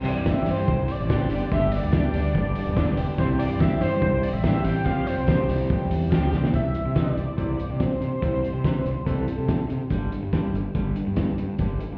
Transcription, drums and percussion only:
0.05 open hi-hat, tambourine
0.26 kick, snare, tambourine
0.46 open hi-hat, tambourine
0.68 kick
0.88 open hi-hat, tambourine
1.10 kick, snare, tambourine
1.30 open hi-hat
1.52 kick, tambourine
1.72 open hi-hat, tambourine
1.93 kick, snare, tambourine
2.13 open hi-hat, tambourine
2.35 kick
2.55 open hi-hat, tambourine
2.77 kick, snare, tambourine
2.97 open hi-hat, tambourine
3.18 kick, tambourine
3.40 open hi-hat, tambourine
3.60 kick, snare, tambourine
3.81 open hi-hat, tambourine
4.02 kick
4.23 open hi-hat, tambourine
4.44 kick, snare, tambourine
4.64 open hi-hat, tambourine
4.86 kick, tambourine
5.06 open hi-hat, tambourine
5.27 kick, snare, tambourine
5.49 open hi-hat, tambourine
5.70 kick, tambourine
5.91 open hi-hat
6.12 kick, snare, tambourine
6.33 snare, tambourine
6.44 snare
6.54 kick, closed hi-hat
6.74 closed hi-hat
6.96 kick, snare, closed hi-hat
7.17 closed hi-hat
7.38 kick, closed hi-hat
7.59 closed hi-hat
7.80 kick, snare, closed hi-hat
8.02 closed hi-hat
8.22 kick, closed hi-hat
8.44 closed hi-hat
8.64 kick, snare, closed hi-hat
8.86 closed hi-hat
9.07 kick, closed hi-hat
9.28 closed hi-hat
9.49 kick, snare, closed hi-hat
9.70 closed hi-hat
9.90 kick, closed hi-hat
10.12 closed hi-hat
10.33 kick, snare, closed hi-hat
10.55 closed hi-hat
10.75 kick, closed hi-hat
10.96 closed hi-hat
11.16 kick, snare, closed hi-hat
11.38 closed hi-hat
11.59 kick, closed hi-hat
11.80 closed hi-hat

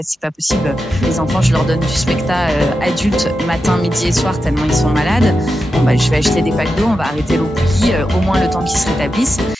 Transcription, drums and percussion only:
0.50 kick, cross-stick, closed hi-hat, muted conga
0.65 closed hi-hat
0.75 cross-stick, closed hi-hat, muted conga
0.91 kick, closed hi-hat
1.01 kick, cross-stick, closed hi-hat, high conga
1.29 cross-stick, closed hi-hat, muted conga, high conga
1.43 kick, closed hi-hat
1.54 kick, cross-stick, closed hi-hat, muted conga
1.69 closed hi-hat
1.81 cross-stick, closed hi-hat
1.95 kick, closed hi-hat
2.06 kick, cross-stick, closed hi-hat, high conga
2.22 closed hi-hat
2.34 closed hi-hat
2.48 kick, cross-stick
2.60 kick, cross-stick, closed hi-hat, muted conga
2.85 cross-stick, closed hi-hat, muted conga, high conga
3.00 kick, closed hi-hat
3.12 kick, cross-stick, closed hi-hat, high conga
3.27 closed hi-hat
3.39 cross-stick, closed hi-hat, muted conga
3.53 kick, closed hi-hat
3.65 kick, cross-stick, closed hi-hat, muted conga, low conga
3.79 closed hi-hat
3.91 cross-stick, closed hi-hat
4.05 kick
4.16 kick, cross-stick, closed hi-hat, high conga
4.31 closed hi-hat
4.43 closed hi-hat
4.57 kick, cross-stick, closed hi-hat
4.68 kick, cross-stick, closed hi-hat, muted conga
4.83 closed hi-hat
4.94 cross-stick, closed hi-hat, muted conga
5.09 kick, closed hi-hat
5.20 kick, cross-stick, closed hi-hat, high conga
5.47 cross-stick, closed hi-hat, muted conga, high conga
5.61 kick, closed hi-hat
5.73 kick, cross-stick, closed hi-hat
5.87 closed hi-hat
5.99 cross-stick, closed hi-hat
6.13 kick, closed hi-hat
6.25 kick, cross-stick, closed hi-hat, high conga
6.39 closed hi-hat
6.51 closed hi-hat
6.65 kick, cross-stick
6.77 kick, cross-stick, closed hi-hat, muted conga
7.04 cross-stick, closed hi-hat, muted conga, high conga
7.18 kick, closed hi-hat
7.30 kick, cross-stick, closed hi-hat, high conga
7.44 closed hi-hat
7.55 cross-stick, closed hi-hat, muted conga
7.70 kick, closed hi-hat
7.82 kick, cross-stick, closed hi-hat, muted conga, low conga
7.97 closed hi-hat
8.09 cross-stick, closed hi-hat
8.22 kick
8.33 kick, cross-stick, closed hi-hat, high conga
8.49 closed hi-hat
8.61 closed hi-hat
8.75 kick, cross-stick, closed hi-hat
8.86 kick, cross-stick, closed hi-hat, muted conga
9.01 closed hi-hat
9.13 cross-stick, closed hi-hat, muted conga
9.27 kick, closed hi-hat
9.38 kick, cross-stick, closed hi-hat, high conga

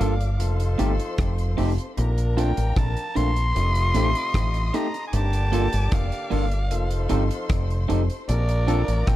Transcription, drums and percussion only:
0.01 closed hi-hat
0.21 closed hi-hat
0.40 closed hi-hat
0.60 closed hi-hat
0.79 closed hi-hat
1.00 closed hi-hat
1.18 kick, cross-stick, closed hi-hat
1.38 closed hi-hat
1.58 open hi-hat
1.78 closed hi-hat
1.98 closed hi-hat
2.18 closed hi-hat
2.38 closed hi-hat
2.57 closed hi-hat
2.76 kick, cross-stick, closed hi-hat
2.97 closed hi-hat
3.16 closed hi-hat
3.36 closed hi-hat
3.56 closed hi-hat
3.75 closed hi-hat
3.95 closed hi-hat
4.15 closed hi-hat
4.34 kick, cross-stick, closed hi-hat
4.54 closed hi-hat
4.74 closed hi-hat
4.94 closed hi-hat
5.13 closed hi-hat
5.33 closed hi-hat
5.53 closed hi-hat
5.73 closed hi-hat
5.92 kick, cross-stick, closed hi-hat
6.12 closed hi-hat
6.31 open hi-hat
6.51 closed hi-hat
6.71 closed hi-hat
6.91 closed hi-hat
7.09 closed hi-hat
7.31 closed hi-hat
7.49 kick, cross-stick, closed hi-hat
7.70 closed hi-hat
7.90 closed hi-hat
8.10 closed hi-hat
8.29 closed hi-hat
8.49 closed hi-hat
8.68 closed hi-hat
8.88 closed hi-hat
9.07 kick, cross-stick, closed hi-hat

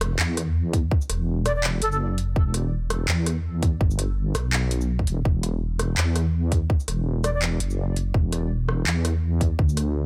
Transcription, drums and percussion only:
0.01 cross-stick, closed hi-hat
0.19 clap
0.37 cross-stick, closed hi-hat
0.73 kick, closed hi-hat
0.91 kick
1.01 shaker
1.10 cross-stick, closed hi-hat
1.46 cross-stick, closed hi-hat, shaker
1.64 clap
1.82 closed hi-hat
1.92 shaker
2.18 closed hi-hat
2.36 kick
2.54 cross-stick, closed hi-hat
2.90 cross-stick, closed hi-hat
3.08 clap
3.26 cross-stick, closed hi-hat
3.63 kick, closed hi-hat
3.81 kick
3.91 shaker
3.99 cross-stick, closed hi-hat
4.35 cross-stick, closed hi-hat, shaker
4.53 clap
4.71 closed hi-hat
4.81 shaker
4.99 kick
5.07 closed hi-hat
5.25 kick
5.43 cross-stick, closed hi-hat
5.79 cross-stick, closed hi-hat
5.98 clap
6.16 cross-stick, closed hi-hat
6.52 kick, closed hi-hat
6.70 kick
6.80 shaker
6.88 cross-stick, closed hi-hat
7.24 cross-stick, closed hi-hat, shaker
7.42 clap
7.60 closed hi-hat
7.70 shaker
7.96 closed hi-hat
8.14 kick
8.32 cross-stick, closed hi-hat
8.69 cross-stick
8.87 clap
9.05 cross-stick, closed hi-hat
9.41 kick, closed hi-hat
9.59 kick
9.69 shaker
9.77 cross-stick, closed hi-hat

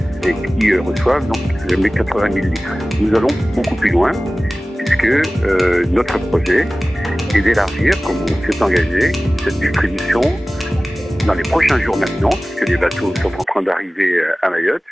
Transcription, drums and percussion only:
0.13 shaker
0.22 finger snap, djembe tone, shaker
0.36 djembe tone, shaker
0.47 kick, shaker
0.61 finger snap, shaker
0.73 shaker
0.86 shaker
0.96 finger snap, kick, shaker
1.09 djembe slap, shaker
1.21 mid tom, djembe tone, shaker
1.34 finger snap, shaker
1.45 kick, shaker
1.59 shaker
1.69 finger snap, kick, djembe tone, shaker
1.82 djembe slap, shaker
1.94 kick, shaker
2.08 shaker
2.18 djembe tone, shaker
2.32 djembe tone, shaker
2.42 kick, shaker
2.56 finger snap, shaker
2.68 shaker
2.80 djembe slap, shaker
2.91 finger snap, kick, shaker
3.04 mid tom, shaker
3.15 djembe slap, shaker
3.29 finger snap, mid tom, djembe slap, shaker
3.40 kick, shaker
3.54 shaker
3.64 finger snap, kick, djembe tone, shaker
3.78 djembe slap, shaker
3.89 kick, shaker
4.03 shaker
4.14 djembe tone, shaker
4.27 djembe tone, shaker
4.38 kick, shaker
4.51 finger snap, shaker
4.62 shaker
4.76 shaker
4.86 finger snap, kick, shaker
5.00 djembe slap, shaker
5.11 mid tom, djembe tone, shaker
5.24 finger snap, shaker
5.35 kick, shaker
5.49 shaker
5.60 finger snap, kick, mid tom, djembe tone, shaker
5.73 djembe slap, shaker
5.84 kick, shaker
5.98 shaker
6.08 finger snap, djembe tone, shaker
6.21 djembe tone, shaker
6.33 kick, shaker
6.46 finger snap, shaker
6.58 shaker
6.71 djembe slap, shaker
6.81 finger snap, kick, shaker
6.95 mid tom, shaker
7.05 djembe slap, shaker
7.19 finger snap, mid tom, djembe slap, shaker
7.30 finger snap, kick, shaker
7.44 shaker
7.54 kick, open hi-hat
7.68 finger snap, shaker
7.79 kick, shaker
7.92 finger snap, shaker
8.03 open hi-hat
8.17 shaker
8.28 finger snap, kick, shaker
8.42 shaker
8.52 finger snap, open hi-hat
8.66 shaker
8.76 finger snap, kick, shaker
8.90 shaker
9.01 mid tom, open hi-hat
9.14 finger snap, shaker
9.25 kick, shaker
9.39 finger snap, shaker
9.50 mid tom, open hi-hat
9.64 shaker
9.74 finger snap, kick, shaker
9.88 shaker
9.98 finger snap, open hi-hat
10.12 shaker
10.23 finger snap, kick, shaker
10.37 shaker
10.47 kick, open hi-hat
10.61 finger snap, shaker
10.72 kick, shaker
10.85 finger snap, mid tom, shaker
10.96 open hi-hat
11.09 mid tom, shaker
11.20 finger snap, kick, shaker
11.34 shaker
11.45 finger snap, kick, open hi-hat
11.58 shaker
11.69 finger snap, kick, shaker
11.83 shaker
11.93 open hi-hat
12.07 finger snap, shaker
12.18 kick, shaker
12.31 finger snap, shaker
12.42 open hi-hat
12.56 shaker
12.67 finger snap, kick, shaker
12.81 shaker
12.91 finger snap, mid tom, open hi-hat
13.05 shaker
13.16 finger snap, kick, shaker
13.30 shaker
13.40 mid tom, open hi-hat

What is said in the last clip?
et qui euh, reçoivent donc 80 000 litres. Nous allons beaucoup plus loin puisque euh, notre projet, et d'élargir, comme on s'est engagé, cette distribution dans les prochains jours maintenant, puisque les bateaux sont en train d'arriver euh, à Mayotte,